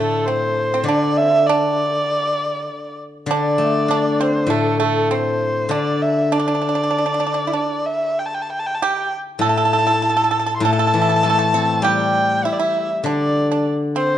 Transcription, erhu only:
Already playing: A4
0.26 C5
0.85 D5
1.17 E5
1.47 D5
3.31 D5
4.20 C5
4.50 A4
4.80 A4
5.12 C5
5.71 D5
6.02 E5
6.32 D5
7.86 E5
8.19 G5
8.26 A5
8.34 G5
8.42 A5
8.50 G5
8.59 A5
8.67 G5
8.75 A5
8.84 G5
9.42 A5
10.56 C6
10.62 A5
11.83 G5
12.45 E5
12.53 D5
12.59 E5
13.07 D5
13.97 C5

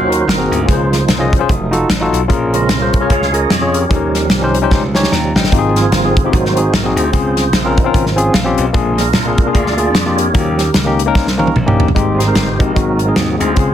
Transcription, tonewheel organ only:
Already playing: F#3 C#4 F4 F#4 C5
0.27 A#3 C4 D#4 F#4 A#4
0.52 A#3 F4 G#4
0.68 F3 D#4 C5
1.48 F#3 A3 D#4
2.53 C#3 G#3 C4 C#4 F4 A#4
3.11 G#4 C#5 F5
3.34 G#4 D#5
3.74 G4 A#4 C#5
3.89 F3 G3 C#4
5.53 F3 A#3 C4
5.77 C4 F4 G#4
6.32 F#3 A#3 C4 D#4 F#4 C5
6.76 A#4
6.99 F4 G#4 C5
7.79 D#3 F3 C4
8.73 D3 G#3 C4
8.98 D4 F4 A#4
9.53 G#4 D5 F5
9.75 F4 G#4 D5
10.16 G4 A#4 C#5
10.35 F3 G3 C#4
11.39 F3 G3 C#4
11.95 G3 A#3 C4
12.19 D#4 G4 C5
12.59 D#4 F#4 A#4
12.76 F#3 A#3 C4
13.17 G#4
13.42 F4 G#4 C5

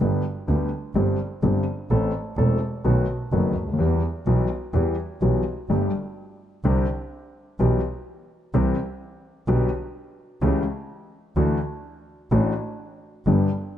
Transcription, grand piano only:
0.01 G1 G2 D3 G3 B3 G4
0.48 D2 D3 G3 B3 G4
0.95 G1 G2 D3 G3 C4 G4
1.43 G1 G2 D3 G3 C4 G4
1.90 A1 A2 E3 A3 C4 A4
2.38 E1 E2 E3 A3 C4 A4
2.84 B1 B2 D#3 A3 B3 F#4
3.32 F#1 F#2 D#3 A3 B3 F#4
3.62 C#2
3.68 D2
3.73 D#2
3.78 E2 E3 G3 B3 G4
4.27 B1 B2 E3 G3 B3 G4
4.73 E2 E3 G3 B3 G4
5.22 B1 B2 E3 G3 B3 G4
5.69 G1 G2 D3 G3 A3 G4
6.64 C2 C3 D3 G3 C4 G4
7.59 B1 B2 E3 G3 B3 G4
8.54 C2 C3 E3 G3 C4 G4
9.48 B1 B2 D3 G3 B3 G4
10.42 C#2 C#3 E3 A3 C#4 G4
11.36 D2 D3 E3 A3 D4 F#4
12.31 A1 A2 E3 A3 D4 F#4
13.26 G1 G2 D3 G3 B3 G4

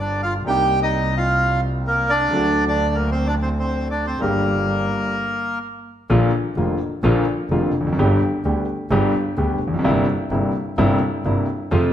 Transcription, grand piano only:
Already playing: G1 G2 D3 G3 A#3 G4
0.45 C2 C3 G3 A#3
0.49 D#4
2.31 D2 D3 F#3 A3 F#4
4.19 G1 G2 D3 G3 A#3
4.23 G4
6.10 A#1 A#2 D3 F3 A#3 F4
6.57 F1 F2 D3 F3 A#3 F4
7.03 A#1 A#2 D3 F3 A#3 F4
7.51 F1 F2 D3 F3 A#3 F4
7.81 E2
7.87 F2
7.93 F#2
7.99 G1 G2 D3 G3 B3 G4
8.45 D2 D3 G3 B3 G4
8.91 G1 G2 D3 G3 B3 G4
9.37 D2 D3 G3 B3 G4
9.68 E2
9.74 F2
9.79 F#2
9.84 G1 G2 C3 G3 A#3 E4
10.31 G1 G2 C3 G3 A#3 E4
10.78 G1 G2 C3 G3 A#3 E4
11.25 G1 G2 C3 G3 A#3 E4
11.71 F2 C3 F3 A3 F4

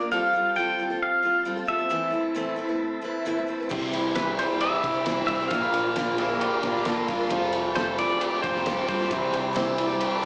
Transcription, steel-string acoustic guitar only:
0.00 A#3 D4 F4 A#4
0.11 F3 G3 C4 F4 A4
0.33 G3 C4 F4 A4
0.56 F3 G3 C4 F4 A4
0.79 G3 C4 F4 A4
0.90 C4 F4 A4
1.23 G3 C4 F4 A4
1.45 F3 G3 C4 F4 A4
1.56 C4 F4 A4
1.65 G3 C4 F4 A4
1.78 C4 F4 A4
1.89 A2 E3 A3 C4 E4 B4
2.10 A3 C4 E4 B4
2.35 A2 E3 A3 C4 E4 B4
2.56 A3 C4 E4 B4
2.68 A3 C4 E4 B4
3.01 A3 C4 E4 B4
3.25 A2 E3 A3 C4 E4 B4
3.35 A3 C4 E4 B4
3.47 A3 C4 E4 B4
3.60 A3 C4 E4 B4
3.69 C3 E3 G3 C4 E4 C5
3.93 G3 C4 E4 C5
4.16 C3 E3 G3 C4 E4 C5
4.37 G3 C4 E4 C5
4.49 G3 C4 E4 C5
4.83 G3 C4 E4 C5
5.05 C3 E3 G3 C4 E4 C5
5.15 C4 E4 C5
5.19 G3
5.28 G3 C4 E4 C5
5.41 G3 C4 E4 C5
5.51 A#2 F3 A#3 D4 F4 A#4
5.73 A#3 D4 F4 A#4
5.96 A#2 F3 A#3 D4 F4 A#4
6.17 A#3 D4 F4 A#4
6.29 A#3 D4 F4 A#4
6.62 A#3 D4 F4 A#4
6.85 A#2 F3 A#3 D4 F4 A#4
6.96 A#3 D4 F4 A#4
7.07 A#3 D4 F4 A#4
7.18 A#3 D4 F4 A#4
7.29 F3 G3 C4 F4 A4
7.52 G3 C4 F4 A4
7.75 F3 G3 C4 F4 A4
7.96 G3 C4 F4 A4
8.09 C4 F4 A4
8.43 G3 C4 F4 A4
8.66 F3 G3 C4 F4 A4
8.77 C4 F4 A4
8.87 G3 C4 F4 A4
8.98 C4 F4 A4
9.10 C3 E3 G3 C4 E4 C5
9.32 G3 C4 E4 C5
9.53 C3 E3 G3 C4 E4 C5
9.76 G3 C4 E4 C5
9.87 G3 C4 E4 C5
10.21 G3

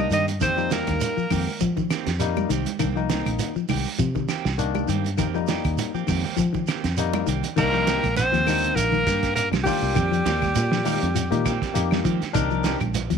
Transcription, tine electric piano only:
Already playing: D4
0.41 A#3 D#4
0.57 G3 A#3 D#4
2.20 G3 A#3 D#4
2.79 A#3 D4
2.95 D#3 A#3 D#4
4.58 D#3 A#3 D4
5.17 A#3 D#4
5.34 G3 A#3 D#4
6.97 G3 A#3 D#4
7.57 A#3 D4 D#4
8.47 A#3 D4 D#4
9.51 D4 F4
9.65 A#3 D4 F4
10.85 A#3 D#4 G4
11.30 A#3 D#4 G4
11.74 A#3 D#4 G4
12.33 D4 D#4 A#4

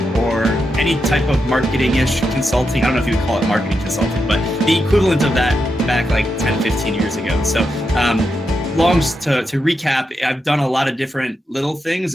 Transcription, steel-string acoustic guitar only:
0.01 G3 C#4 G4 A4
0.16 G3 C#4 G4 A4
0.30 G3 C#4 G4 A4
0.46 A2 E3 G3 C#4 G4 A4
0.59 G3 C#4 G4 A4
0.74 A2 E3 G3 C#4 G4 A4
0.89 G3 C#4 G4 A4
1.03 A2 E3 G3 C#4 G4 A4
1.19 G3 C#4 G4 A4
1.33 G3 C#4 G4 A4
1.48 G3 C#4 G4 A4
1.63 A2 E3 G3 C#4 G4 A4
1.78 G3 C#4 G4 A4
1.93 E3 G#3 D4 E4 B4
2.08 D4 E4 B4
2.23 E3 G#3 D4 E4 B4
2.38 D4 E4 B4
2.52 G#3 D4 E4 B4
2.68 D4 E4 B4
2.83 E3 G#3 D4 E4 B4
2.98 D4 E4 B4
3.12 E3 G#3 D4 E4 B4
3.27 D4 E4 B4
3.42 E3 G#3 D4 E4 B4
3.57 D4 E4 B4
3.71 G#3 D4 E4 B4
3.86 D4 E4 B4
4.01 E3 G#3 D4 E4 B4
4.16 D4 E4 B4
4.31 A2 E3 G3 C#4 E4 A4
4.46 G3 C#4 E4 A4
4.61 A2 E3 G3 C#4 E4 A4
4.76 G3 C#4 E4 A4
4.91 G3 C#4 E4 A4
5.06 G3 C#4 E4 A4
5.20 A2 E3 G3 C#4 E4 A4
5.35 G3 C#4 E4 A4
5.50 A2 E3 G3 C#4 E4 A4
5.64 G3 C#4 E4 A4
5.79 A2 E3 G3 C#4 E4 A4
5.95 G3 C#4 E4 A4
6.09 G3 C#4 E4 A4
6.24 G3 C#4 E4 A4
6.40 A2 E3 G3 C#4 E4 A4
6.54 G3 C#4 E4 A4
6.70 A2 E3 G3 C#4 E4 A4
6.85 G3 C#4 E4 A4
6.99 G3 C#4 E4 A4
7.14 G3 C#4 E4 A4
7.29 A2 E3 G3 C#4 E4 A4
7.44 G3 C#4 E4 A4
7.59 G3 C#4 E4 A4
7.74 G3 C#4 E4 A4
7.88 A2 E3 G3 C#4 E4 A4
8.02 G3 C#4 E4 A4
8.17 G3 C#4 E4 A4
8.32 G3 C#4 E4 A4
8.47 A2 E3 G3 C#4 E4 A4
8.63 G3 C#4 E4 A4
8.78 G3 C#4 E4 A4
8.92 A2 E3 G3 C#4 E4 A4

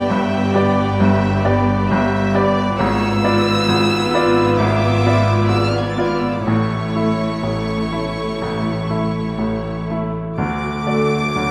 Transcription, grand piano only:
Already playing: G1 G2 B3 G4 D5
0.10 G1 G2
0.54 B3 G4 D5
1.00 G1 G2
1.45 B3 G4 D5
1.91 G1 G2
2.34 B3 G4 D5
2.79 G#1 G#2
3.24 B3 F4 D5
3.68 G#1 G#2
4.14 B3 F4 D5
4.59 G#1 G#2
5.06 B3 F4 D5
5.49 G#1 G#2
5.98 B3 F4 D5
6.47 A1 A2
6.95 A3 E4 E5
7.43 A1 A2
7.92 A3 E4 E5
8.42 A1 A2
8.89 A3 E4 E5
9.38 A1 A2
9.90 A3 E4 E5
10.38 D2 D3
10.87 A3 F#4 D5
11.35 D2 D3

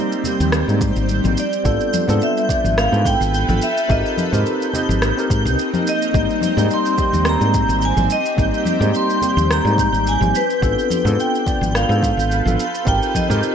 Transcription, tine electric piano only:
Already playing: G3 A#3 C4 D#4
0.25 G3 A#3 C4 G4
0.68 G3 A#3 C4 D#4
1.24 G3 A#3 C4 D#4
1.64 B3 D4 F4 A4
2.07 B3 D4 F4 A4
2.49 B3 D4 F4 D5
2.92 B3 D4 F4 A4
3.47 B3 D4 F4 A4
3.88 C4 D#4 G4 A#4
4.32 C4 D#4 G4 A#4
4.73 C4 D#4 G4 D#5
5.17 C4 D#4 G4 A#4
5.73 C4 D#4 G4 A#4
6.13 G3 A#3 C4 D#4
6.57 G3 A#3 C4 D#4
6.97 G3 A#3 C4 G4
7.41 G3 A#3 C4 D#4
7.97 G3 A#3 C4 D#4
8.37 G3 A#3 C4 D#4
8.80 G3 A#3 C4 D#4
9.21 G3 A#3 C4 G4
9.64 G3 A#3 C4 D#4
10.20 G3 A#3 C4 D#4
10.61 B3 D4 F4 A4
11.04 B3 D4 F4 A4
11.46 B3 D4 F4 D5
11.89 B3 D4 F4 A4
12.45 B3 D4 F4 A4
12.85 C4 D#4 G4 A#4
13.28 C4 D#4 G4 A#4

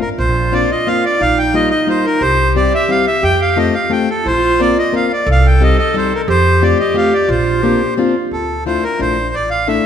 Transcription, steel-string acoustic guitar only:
0.52 A#3 C4 D4 F4
0.87 A#3 C4 D4 F4
1.54 G3 A#3 D#4 F4
1.87 G3 A#3 D#4 F4
2.56 G3 C4 E4 G4
2.88 G3 C4 E4 G4
3.56 A3 C4 F4 A4
3.90 A3 C4 F4 A4
4.59 A#3 C4 F4 A#4
4.92 A#3 C4 F4 A#4
5.60 G3 C4 D#4 G4
5.94 G3 C4 D#4 G4
6.61 A3 C4 F4 G4
6.94 A3 C4 F4 G4
7.63 A#3 C4 D4 F4
7.97 A#3 C4 D4 F4
8.66 A3 D4 E4 F4
8.99 A3 D4 E4 F4
9.68 A3 D4 E4 A4

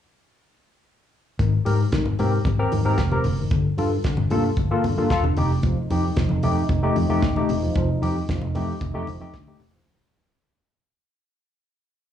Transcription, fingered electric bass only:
1.39 G#1
1.66 G#2
1.93 G#1
2.05 G#1
2.19 G#2
2.45 G#1
2.72 G#2
2.85 G#2
2.98 F1
3.25 F#1
3.51 G1
3.78 G2
4.05 G1
4.17 G1
4.31 G2
4.57 G1
4.84 G2
4.98 G2
5.10 E1
5.37 F1
5.91 F2
6.17 F1
6.31 F1
6.43 F2
6.69 F1
6.97 F2
7.09 F2
7.22 D#1
7.49 E1
7.76 F1
8.02 F2
8.29 F1
8.42 F1
8.55 F2
8.81 F1
8.94 F2
9.07 F1
9.20 F2
9.34 D2
9.60 E1

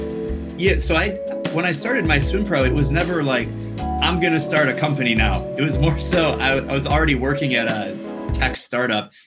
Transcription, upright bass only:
Already playing: D2
0.29 D2
0.67 C#2
2.05 A1
2.62 B1
3.40 A1
3.79 D2
5.17 B1
5.74 C#2
6.13 D2
6.52 D2
6.91 C#2
8.30 A1

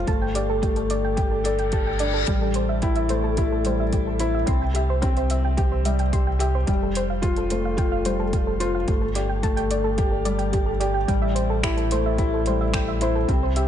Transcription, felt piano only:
Already playing: F4
0.07 A3
0.35 G4
0.62 A3
1.17 G4
1.44 A4
1.72 G4
2.00 D4
2.27 G3
2.83 E4
3.09 A3
3.38 E4
3.65 G3
4.20 E4
4.46 C4
4.74 G4
5.02 C4
5.57 G4
5.85 G3
6.13 G4
6.39 G4
6.67 G3
7.22 F4
7.51 A3
7.77 F4
8.06 G3
8.60 F4
8.88 A3
9.15 G4
9.43 A3
9.98 G4
10.26 G3
10.54 G4
10.81 G4
11.08 G3
11.64 E4
11.92 A3
12.19 E4
12.47 G3
13.01 E4
13.29 C4
13.56 G4

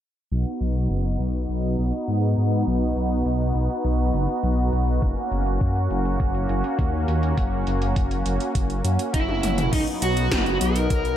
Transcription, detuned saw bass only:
0.32 B1
0.61 B1
0.90 F#1
1.20 B1
1.49 B1
1.79 B1
2.08 G#2
2.38 G#2
2.67 B1
2.96 B1
3.26 B1
3.55 B1
3.85 B1
4.14 F#1
4.43 B1
4.73 B1
5.02 F#1
5.31 F#1
5.61 F#2
5.90 F#1
6.20 F#1
6.49 F#1
6.79 D#2
7.08 D#2
7.37 F#1
7.67 F#1
7.96 F#1
8.26 F#1
8.55 F#1
8.84 F#2
9.14 F#1
9.43 F#1
9.73 B1
10.02 B1
10.32 F#1
10.61 B1
10.90 B1

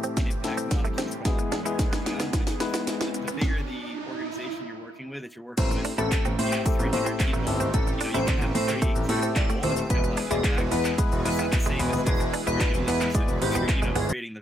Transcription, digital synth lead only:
5.57 C5
5.98 A4
6.39 C5
6.93 C5
7.74 A4
8.14 C5
8.55 C5
9.09 A4
9.36 D5
9.63 C5
9.90 B4
10.30 G#4
10.71 B4
11.25 B4
12.06 G#4
12.47 B4
12.87 B4
13.42 G4
13.96 G#4

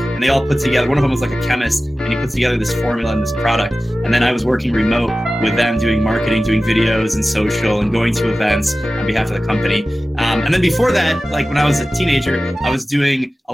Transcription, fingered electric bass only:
Already playing: A#1
0.28 D2
0.62 A#1
0.97 A#1
1.65 D2
2.00 A#1
2.34 A#1
3.03 D2
3.37 A#1
3.71 A#1
4.39 D2
4.73 C2
4.91 A#1
5.08 A#1
5.76 D2
6.10 A#1
6.45 A#1
7.13 D2
7.47 A#1
7.81 A#1
8.49 D2
8.83 A#1
9.18 A#1
9.86 D2
10.20 A#1
10.55 A#1
10.89 F2
11.24 D2
11.58 D2
11.92 A#1
12.26 F2
12.60 D2

